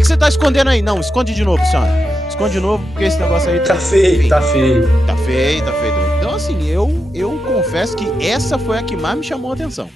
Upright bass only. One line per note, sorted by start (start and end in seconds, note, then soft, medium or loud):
0.00 0.59 D2 loud
0.62 1.28 D2 medium
1.33 1.99 D2 medium
2.04 2.69 D2 medium
2.73 3.39 D2 loud
3.43 4.09 D2 medium
4.13 4.79 D2 loud
4.83 5.50 D2 loud
5.55 6.20 D2 loud
6.24 6.90 D2 loud
6.95 7.61 G1 medium
7.65 8.09 G1 medium
8.12 8.23 G1 medium
8.35 9.01 G1 loud
9.07 9.50 G1 medium
9.53 9.64 G1 medium